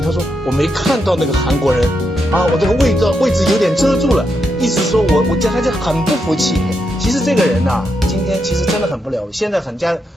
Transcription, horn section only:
1.33 D#4 F#4 A#4
1.66 D#4 F#4 A#4
1.82 D#4 F#4 A#4
2.31 D#4 F#4 A#4

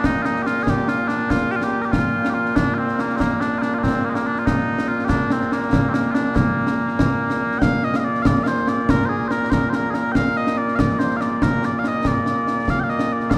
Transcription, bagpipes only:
Already playing: A#2 A#3
0.05 D#4
0.22 D#4 F4
0.43 G4
0.47 F4
0.63 G#4
0.69 G4
0.89 F4
1.08 D4
1.31 F4
1.51 G4
1.56 F4
1.64 G4
1.82 G4 A#4
1.92 F4
2.30 G4
2.34 F4
2.56 D4
2.74 C4 F4
3.00 A#3
3.17 A#3 C4
3.41 D4
3.59 D4 F4
3.75 F4
3.79 C4 D4
4.05 A#3
4.10 G#3
4.15 A#3
4.26 D4
4.39 F4
4.46 D#4
4.88 F4
5.05 G4
5.09 D4
5.32 C4
5.52 A#3
5.89 C4
5.94 A#3
6.11 D4 F4
6.36 A#3
7.59 G5
7.63 F5
7.84 D#5
7.96 D#5 F5
8.04 D5
8.22 F5
8.26 D5
8.43 F5
8.47 C5
8.69 D5
8.90 A#4
9.06 G#4 C5
9.28 A#4 C5
9.50 A#4 C5
9.70 C5
9.75 A#4
9.90 G#4
9.94 A#4
10.12 F5 G5
10.37 D#5
10.57 D5
10.75 D5 F5
10.99 C5
11.16 F5
11.21 D5
11.43 A#4
11.65 D5
11.79 F5
11.88 D#5
12.07 D5
12.70 F5
12.80 F5 G5
12.89 D#5
13.12 D5
13.30 D5 F5

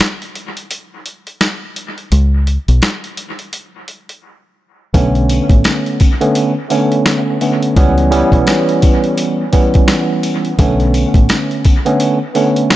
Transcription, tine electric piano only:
4.94 D3 A3 B3 C#4
6.21 D3 A3 B3 C#4
6.70 D3 A3 B3 C#4
7.41 D3 A3 B3 C#4
7.76 E3 G3 B3 C#4
8.11 E3 G3 B3 C#4
9.53 E3 G3 B3 C#4
10.59 D3 A3 B3 C#4
11.85 D3 A3 B3 C#4
12.35 D3 A3 B3 C#4

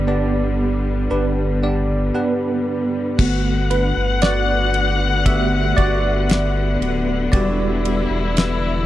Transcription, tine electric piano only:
Already playing: G2 B3 D4 G4 D5
0.07 B3 D4 G4 D5
1.10 B3 D4 G4 B4
1.62 B3 D4 G4 D5
2.14 B3 D4 G4 B4
3.18 A3 B3 F#4
3.71 D4 B4
4.22 F#4 D5
5.26 A3 B3 F#4 G4 E5
5.77 F#4 D5
7.32 G3 D4 F#4 G4 D5

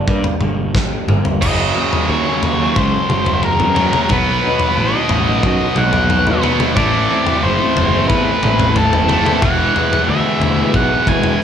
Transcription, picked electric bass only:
0.07 G2
0.41 G1
1.08 G1
1.43 F#1
2.10 D#2
2.42 D#2
2.76 C#2
3.09 F#1
3.60 F#2
4.10 B1
4.78 A1
5.09 A1
5.43 F#2
5.77 B1
6.27 B2
6.76 A1
7.44 F#1
7.76 F#1
8.10 E2
8.44 A1
8.92 F#1
9.42 E1
10.08 D2
10.40 D2
10.74 B1
11.07 E1

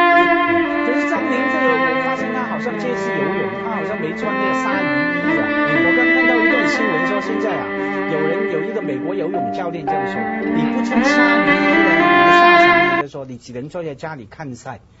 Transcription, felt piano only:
Already playing: G2 D3
0.12 G2
1.15 A2
1.67 E3
2.19 A2
2.69 E3
3.20 A2
4.22 F2
4.72 C3
5.23 A3
5.73 C3
6.24 A3
7.26 G2
7.77 D3
8.29 G3
8.82 D3
9.34 G3 F5
9.87 G5
10.41 G2
10.94 D3
11.47 F3
12.00 D3

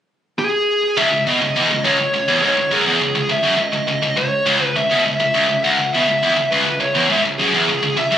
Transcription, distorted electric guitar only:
0.97 C#2
1.12 C#2
1.27 B2
1.42 C#2
1.56 E2
1.70 C#2
1.85 C#2
1.99 C#2
2.14 C#2
2.28 E2
2.42 G#2
2.57 C#2
2.71 F#2
2.86 E2
3.01 C#2
3.15 C#2
3.29 C#2
3.44 F#2
3.58 C#2
3.73 C#2
3.88 C#2
4.03 C#2
4.17 C#2
4.47 C#2
4.62 C#2
4.76 C#2
4.91 B2
5.06 C#2
5.20 C#2
5.34 C#2
5.49 C#2
5.64 C#2
5.79 C#2
5.94 B2
6.08 C#2
6.23 E2
6.36 C#2
6.52 C#2
6.66 C#2
6.80 C#2
6.95 E2
7.10 G#2
7.25 C#2
7.39 F#2
7.54 E2
7.69 C#2
7.83 C#2
7.97 C#2
8.12 F#2

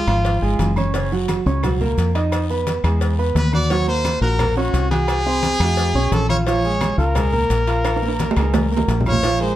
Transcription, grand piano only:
0.08 F3 F4 F5
0.42 G#3 G#4 G#5
0.77 C#4 C#5 C#6
0.95 C#3 C#4 C#5
1.12 F#3 F#4 F#5
1.46 C#4 C#5 C#6
1.63 F#3 F#4 F#5
1.81 A#3 A#4 A#5
2.15 D#4 D#5 D#6
2.50 B3 B4 B5
2.84 G#3 G#4 G#5
3.19 B3 B4 B5
3.53 F#4 F#5 F#6
3.71 F#3 F#4 F#5
3.88 A#3 A#4 A#5
4.23 F#4 F#5 F#6
4.40 A#3 A#4 A#5
4.57 C#4 C#5 C#6
4.91 F#4 F#5 F#6
5.26 C4 C5 C6
5.61 A3 F#4 F#5
5.95 C#4 C#5 C#6
6.29 F4 F5 F6
6.47 F3 F4 F5
6.64 G#3 G#4 G#5
6.98 F4 F5 F6
7.15 G#3 G#4 G#5
7.33 A#3 A#4 A#5
7.67 F4 F5 F6
8.02 A#3 A#4 A#5
8.36 G#3 G#4 G#5
8.72 A#3 A#4 A#5
9.07 F4 F5 F6
9.24 F3 F4 F5
9.40 G#3 G#4 A#4

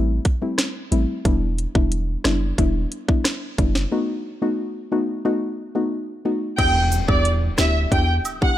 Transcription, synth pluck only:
Already playing: G3 A3 C4 E4
0.42 G3 A3 C4 E4
0.91 G3 A3 C4 E4
1.25 G3 B3 D4 E4
1.75 G3 B3 D4 E4
2.25 G3 B3 D4 E4
2.58 G3 B3 D4 E4
3.08 G3 B3 D4 E4
3.58 G3 B3 D4 E4
3.92 A3 B3 D#4 F#4
4.42 A3 B3 D#4 F#4
4.92 A3 B3 D#4 F#4
5.25 A3 B3 D#4 F#4
5.75 A3 B3 D#4 F#4
6.25 A3 B3 D#4 F#4
6.58 B3 D4 E4 G4
7.08 B3 D4 E4 G4
7.58 B3 D4 E4 G4
7.91 B3 D4 E4 G4
8.41 B3 D4 E4 G4

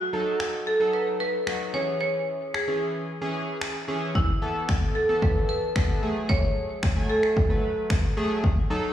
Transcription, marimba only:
Already playing: F#4
0.67 A4
0.93 B4
1.20 B4
1.74 C#5
2.01 C#5
2.55 G#4
4.15 E4
4.95 A4
5.22 B4
5.49 B4
6.29 C#5
7.10 A4

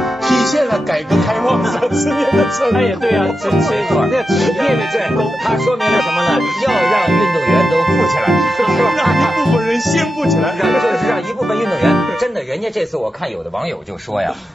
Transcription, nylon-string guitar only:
0.29 D3 A3 C4 F#4
0.71 D3 A3 C4 F#4
1.10 G2 D3 F3 A#3 D4 G4
1.49 G2 D3 F3 A#3 D4 G4
1.90 G2 D3 F3 A#3 D4 G4
2.31 G2 D3 G3 A#3 D4 G4
2.70 G2 D3 G3 A#3 D4 G4
3.09 G2 D3 G3 A#3 D4 G4
3.50 G2 D#3 G3 A#3 F4 G4
3.89 G2 D#3 G3 A#3 F4 G4
4.28 G2 D#3 G3 A#3 F4 G4
4.68 C3 D#3 A#3 C4 G4
5.08 C3 D#3 A#3 C4 G4
5.47 C3 D#3 A#3 C4 G4
5.87 D3 A#3 D4 G4
6.27 D3 A#3 D4 G4
6.66 D3 A3 C4 F#4
7.07 G2 D3 F3 A#3 D4 G4
7.46 G2 D3 F3 A#3 D4 G4
7.87 G2 D3 F3 A#3 D4 G4
8.26 G2 D#3 G3 A#3 F4 G4
8.67 G2 D#3 G3 A#3 F4 G4
9.05 G2 D#3 G3 A#3 F4 G4
9.45 A2 E3 G3 C#4 E4
9.85 A2 E3 G3 C#4 E4
10.23 A2 E3 G3 C#4 E4
10.62 D3 A3 D4 F#4
11.01 D3 A3 D4 F#4
11.41 D3 A3 D4 F#4
11.80 G2 D3 F3 A#3 D4 G4

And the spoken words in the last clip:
体现了改革开放三十年的成功。他也对啊， 这这那企业的成功，他说明了什么呢？要让运动员都富起来， 是吧？让一部分人先富起来，让就是让一部分运动员真的，人家这次我看有的网友就说呀，